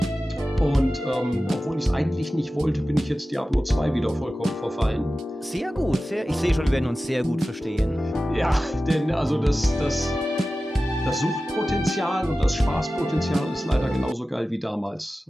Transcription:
0.00 0.33 A1 medium
0.00 0.39 C4 medium
0.00 0.38 D4 medium
0.00 0.39 F4 medium
0.00 0.39 A4 medium
0.00 0.39 E5 medium
0.00 snare loud
0.00 closed hi-hat medium
0.37 0.55 G1 medium
0.37 1.36 B3 medium
0.37 1.36 D4 medium
0.37 1.37 F4 medium
0.37 1.37 A4 medium
0.37 0.76 D5 medium
0.37 closed hi-hat soft
0.58 kick medium
0.75 0.92 G1 medium
0.75 1.46 F5 medium
0.75 kick loud
0.75 closed hi-hat medium
1.12 muted fingered electric bass stroke soft
1.12 closed hi-hat medium
1.32 1.47 G2 medium
1.32 closed hi-hat soft
1.47 2.79 B3 medium
1.47 2.80 D4 medium
1.47 2.80 F4 medium
1.47 2.81 A4 medium
1.47 snare medium
1.47 closed hi-hat medium
1.70 muted fingered electric bass stroke soft
1.85 2.18 F2 medium
1.85 kick medium
1.85 closed hi-hat medium
2.23 closed hi-hat medium
2.59 3.10 D2 medium
2.59 closed hi-hat medium
2.97 snare loud
2.97 closed hi-hat medium
3.33 closed hi-hat medium
3.53 kick medium
3.69 4.20 D#2 medium
3.69 4.36 A#3 medium
3.69 4.36 D4 medium
3.69 4.37 F4 medium
3.69 4.37 G4 medium
3.69 kick medium
3.69 closed hi-hat medium
4.09 closed hi-hat medium
4.29 muted fingered electric bass stroke soft
4.43 5.76 A#3 medium
4.43 5.76 D4 medium
4.43 5.19 F4 medium
4.43 5.20 G4 medium
4.43 snare loud
4.43 closed hi-hat medium
4.81 5.15 D2 medium
4.81 kick medium
4.81 closed hi-hat medium
5.19 closed hi-hat medium
5.55 muted fingered electric bass stroke soft
5.55 closed hi-hat medium
5.75 5.91 G1 medium
5.75 5.92 G4 medium
5.75 5.92 C5 medium
5.92 6.12 A4 soft
5.92 6.12 D5 medium
5.92 snare loud
5.92 closed hi-hat medium
6.13 6.30 F4 soft
6.13 6.48 A#4 medium
6.28 6.62 E2 medium
6.28 7.28 B3 medium
6.28 7.04 D4 medium
6.28 7.04 E4 medium
6.28 6.38 F4 medium
6.28 closed hi-hat medium
6.38 7.08 G4 medium
6.49 kick medium
6.66 6.84 E2 medium
6.66 kick loud
6.66 closed hi-hat medium
7.04 muted fingered electric bass stroke soft
7.04 closed hi-hat medium
7.24 7.39 E3 medium
7.24 closed hi-hat soft
7.41 snare medium
7.41 closed hi-hat medium
7.61 7.78 E4 soft
7.61 7.77 A4 medium
7.61 muted fingered electric bass stroke soft
7.77 8.11 E2 medium
7.77 7.98 E4 soft
7.77 7.97 B4 medium
7.77 7.97 E5 medium
7.77 kick medium
7.77 closed hi-hat medium
7.98 8.13 D4 soft
7.98 8.15 G4 medium
7.98 8.14 F5 medium
8.13 8.33 A1 medium
8.13 9.46 B3 medium
8.13 9.46 D4 medium
8.13 9.47 E4 medium
8.13 9.48 G4 medium
8.13 8.34 G5 medium
8.13 closed hi-hat medium
8.36 8.50 B1 medium
8.36 8.70 E5 medium
8.52 kick medium
8.52 closed hi-hat medium
8.73 8.88 B1 medium
8.73 8.89 G5 medium
8.90 9.08 G5 medium
8.90 snare loud
8.90 closed hi-hat medium
9.10 9.25 A1 medium
9.10 9.26 A5 medium
9.27 9.59 A2 medium
9.27 9.61 B5 medium
9.27 closed hi-hat soft
9.46 kick medium
9.62 10.14 E1 medium
9.62 9.96 B3 medium
9.62 9.97 D4 medium
9.62 9.97 E4 medium
9.62 12.20 G4 medium
9.62 9.98 G4 medium
9.62 10.71 D5 medium
9.62 12.20 G5 medium
9.62 kick loud
9.62 crash medium
9.99 11.32 B3 medium
9.99 11.32 D4 medium
9.99 11.33 E4 medium
9.99 11.33 G4 medium
9.99 closed hi-hat medium
10.21 muted fingered electric bass stroke soft
10.21 closed hi-hat soft
10.38 snare loud
10.38 closed hi-hat medium
10.75 11.08 B1 medium
10.75 11.50 A5 loud
10.75 kick medium
10.75 closed hi-hat medium
11.12 closed hi-hat medium
11.48 12.47 B3 medium
11.48 12.48 D4 medium
11.48 12.48 E4 medium
11.48 12.49 G4 medium
11.48 12.20 G5 medium
11.48 muted fingered electric bass stroke soft
11.48 closed hi-hat medium
11.68 11.84 E1 medium
11.87 snare loud
11.87 closed hi-hat medium
12.22 12.55 G1 medium
12.22 13.73 F5 medium
12.22 closed hi-hat soft
12.43 kick medium
12.58 12.78 F1 medium
12.58 12.94 E3 medium
12.58 12.92 A3 medium
12.58 12.93 C4 medium
12.58 12.94 G4 medium
12.58 14.12 A4 medium
12.58 14.12 A5 medium
12.58 kick loud
12.58 closed hi-hat medium
12.95 13.03 G3 medium
12.95 14.12 C4 medium
12.95 14.12 F4 medium
12.95 14.12 G4 medium
12.95 muted fingered electric bass stroke soft
12.95 closed hi-hat medium
13.02 14.12 A3 medium
13.17 13.32 F2 medium
13.34 snare loud
13.34 closed hi-hat medium
13.55 muted fingered electric bass stroke soft
13.71 14.04 C2 medium
13.71 13.91 D4 soft
13.71 13.90 F4 medium
13.71 kick medium
13.71 closed hi-hat medium
13.91 14.12 F4 medium
13.91 14.12 A4 medium
13.91 snare soft
14.08 closed hi-hat medium

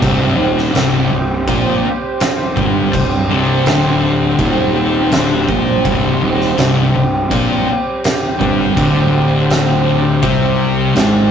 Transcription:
0.00 0.36 C1 loud
0.00 0.36 C2 medium
0.00 0.37 C3 loud
0.00 11.31 C4 medium
0.00 11.31 G4 medium
0.00 11.31 C5 medium
0.00 kick loud
0.00 crash medium
0.37 0.72 D#1 medium
0.37 0.73 D#2 loud
0.37 0.73 D#3 loud
0.58 snare soft
0.74 1.08 C1 loud
0.74 1.10 C2 loud
0.74 1.10 C3 medium
0.74 snare loud
0.74 crash medium
1.11 1.45 C1 medium
1.11 1.40 C2 medium
1.47 1.82 A#1 loud
1.47 1.83 A#2 loud
1.47 1.83 A#3 loud
1.47 kick loud
1.47 crash medium
2.20 snare loud
2.20 crash medium
2.56 2.91 G1 medium
2.56 2.91 G2 loud
2.56 2.92 G3 loud
2.56 kick loud
2.93 3.27 C1 medium
2.93 3.22 C2 medium
2.93 kick loud
2.93 crash medium
3.29 3.64 C1 medium
3.29 3.65 C2 medium
3.29 3.65 C3 loud
3.65 4.35 D1 loud
3.65 4.39 D2 medium
3.65 4.39 D3 loud
3.65 snare loud
3.65 crash medium
4.39 5.08 D#1 medium
4.39 5.11 D#2 loud
4.39 5.11 D#3 loud
4.39 kick loud
4.39 crash medium
5.11 5.46 D1 loud
5.11 5.47 D2 medium
5.11 5.47 D3 loud
5.11 snare loud
5.11 crash medium
5.49 5.82 A#1 medium
5.49 5.84 A#2 loud
5.49 5.84 A#3 loud
5.49 kick loud
5.85 6.19 C1 loud
5.85 6.20 C2 medium
5.85 6.21 C3 loud
5.85 kick loud
5.85 crash medium
6.22 6.55 D#1 medium
6.22 6.57 D#2 medium
6.22 6.57 D#3 loud
6.41 snare soft
6.58 6.92 C1 medium
6.58 6.93 C2 medium
6.58 6.93 C3 loud
6.58 snare loud
6.58 crash medium
6.94 7.28 C1 medium
6.94 7.24 C2 medium
7.30 7.65 A#1 medium
7.30 7.66 A#2 medium
7.30 7.66 A#3 loud
7.30 kick loud
7.30 crash medium
8.04 snare loud
8.04 crash medium
8.39 8.74 G1 medium
8.39 8.75 G2 medium
8.39 8.75 G3 loud
8.39 kick loud
8.75 10.19 D1 loud
8.75 10.20 D2 medium
8.75 10.21 D3 loud
8.75 kick loud
8.75 crash medium
9.50 snare loud
9.50 crash medium
10.21 10.92 C2 loud
10.21 10.93 C3 medium
10.21 10.94 C4 loud
10.21 kick loud
10.21 crash medium
10.95 11.31 G#1 loud
10.95 11.31 G#2 loud
10.95 11.31 G#3 loud
10.95 snare loud
10.95 crash medium

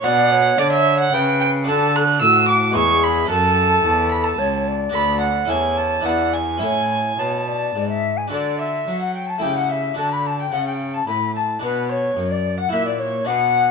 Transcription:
0.01 0.55 B2 medium
0.01 1.61 D4 medium
0.01 1.62 F#4 medium
0.01 0.34 D5 medium
0.01 0.60 F#5 loud
0.05 0.58 B2 medium
0.32 1.15 C#5 medium
0.58 1.09 D3 medium
0.58 1.12 D3 medium
0.58 0.72 D5 loud
0.72 0.99 E5 loud
1.00 1.15 F#5 medium
1.13 1.63 C#3 medium
1.13 1.70 C#3 medium
1.13 1.67 B4 medium
1.13 1.40 G5 loud
1.41 1.49 G5 loud
1.64 2.18 D3 medium
1.64 2.71 D4 medium
1.64 2.71 F#4 medium
1.64 2.02 A4 medium
1.68 2.23 D3 medium
1.68 1.98 A5 loud
1.96 2.21 F#6 loud
2.21 2.72 A2 medium
2.21 2.77 A2 medium
2.21 2.77 F#4 medium
2.21 2.48 E6 loud
2.49 2.75 D6 loud
2.71 3.26 G#3 medium
2.71 3.26 B3 medium
2.71 3.27 E4 medium
2.75 3.26 E2 medium
2.75 3.29 E2 medium
2.75 3.29 G#4 medium
2.75 3.05 C#6 loud
3.04 3.30 B5 loud
3.25 3.80 C#4 medium
3.25 4.88 F#4 soft
3.25 4.89 A4 medium
3.30 3.83 F#2 medium
3.30 3.80 F#2 medium
3.30 4.40 A4 medium
3.30 4.10 A5 loud
3.84 4.35 E2 medium
3.84 4.38 E2 medium
4.12 4.26 B5 medium
4.24 4.66 A5 medium
4.39 4.90 C#2 medium
4.39 4.92 C#2 medium
4.39 4.69 C#5 medium
4.68 5.51 D5 medium
4.89 5.47 D2 medium
4.89 5.45 D4 medium
4.89 5.46 F#4 soft
4.89 5.46 A4 soft
4.94 5.45 D2 medium
4.94 5.19 B5 loud
5.21 5.51 F#5 medium
5.45 6.04 E2 medium
5.45 6.01 C#4 medium
5.45 6.01 E4 soft
5.45 6.03 A4 soft
5.49 6.01 E2 medium
5.49 6.07 C#5 medium
5.49 5.79 G#5 medium
5.78 6.07 A5 medium
6.01 6.58 D4 soft
6.01 6.58 E4 soft
6.01 6.59 B4 soft
6.05 6.58 E2 soft
6.05 6.63 E2 medium
6.05 6.37 D5 medium
6.05 6.35 F#5 medium
6.33 6.62 G#5 medium
6.58 7.18 A2 medium
6.58 8.26 C#4 soft
6.58 8.27 E4 soft
6.58 8.28 C#5 soft
6.62 7.15 A2 soft
6.62 7.13 C#5 medium
6.62 7.21 G#5 medium
7.17 7.74 B2 medium
7.17 7.72 B2 soft
7.17 7.45 C#5 medium
7.17 8.04 A5 medium
7.47 7.88 D5 medium
7.75 8.31 G#2 medium
7.75 8.28 G#2 soft
7.89 8.19 E5 medium
8.17 8.32 G#5 medium
8.28 9.37 D4 soft
8.28 9.38 F#4 soft
8.28 9.38 A4 soft
8.28 8.61 D5 medium
8.32 8.84 D3 medium
8.32 8.84 D3 soft
8.32 8.58 D5 medium
8.59 9.01 E5 medium
8.59 9.00 E5 medium
8.87 9.39 F#3 soft
8.87 9.42 F#3 medium
9.00 9.16 F#5 medium
9.00 9.15 F#5 medium
9.15 9.28 G5 medium
9.15 9.32 G5 medium
9.29 9.41 A5 soft
9.29 9.44 A5 medium
9.38 9.94 A3 soft
9.38 9.94 E4 soft
9.38 9.95 G4 soft
9.38 9.55 G5 medium
9.43 9.96 C#3 soft
9.43 9.94 C#3 soft
9.43 9.58 G5 medium
9.56 9.71 F#5 medium
9.56 9.73 F#5 medium
9.70 9.96 E5 medium
9.70 9.98 E5 medium
9.94 10.48 D3 soft
9.94 10.51 D3 medium
9.94 11.57 D4 soft
9.94 11.57 F#4 soft
9.94 10.11 A5 medium
9.99 10.14 A5 medium
10.12 10.28 B5 medium
10.26 10.41 A5 medium
10.26 10.40 A5 medium
10.40 10.53 G5 medium
10.40 10.55 G5 medium
10.52 11.06 C#3 soft
10.52 11.03 C#3 soft
10.52 10.67 F#5 medium
10.67 10.73 G5 medium
10.67 10.96 G5 medium
10.94 11.08 A5 soft
10.94 11.07 A5 medium
11.07 11.61 A2 soft
11.07 11.58 A2 soft
11.07 11.35 B5 medium
11.07 11.16 B5 medium
11.36 11.62 A5 medium
11.36 11.44 A5 medium
11.59 12.16 B2 medium
11.59 12.13 B2 soft
11.59 12.67 D4 soft
11.59 12.68 F#4 soft
11.59 11.91 B4 medium
11.63 11.91 B4 medium
11.89 12.30 C#5 medium
11.89 12.33 C#5 medium
12.17 12.68 F#2 soft
12.17 12.70 F#2 soft
12.31 12.60 D5 medium
12.31 12.58 D5 medium
12.58 12.75 F#5 medium
12.58 12.71 F#5 medium
12.69 13.25 A#2 medium
12.69 13.23 A#2 soft
12.69 13.23 E4 soft
12.69 13.24 F#4 soft
12.69 12.85 E5 medium
12.73 12.88 E5 medium
12.87 13.00 D5 medium
12.99 13.28 C#5 medium
12.99 13.30 C#5 medium
13.25 13.71 B2 medium
13.25 13.71 B2 soft
13.25 13.71 D4 soft
13.25 13.71 F#4 soft
13.25 13.71 F#5 medium
13.29 13.71 F#5 medium

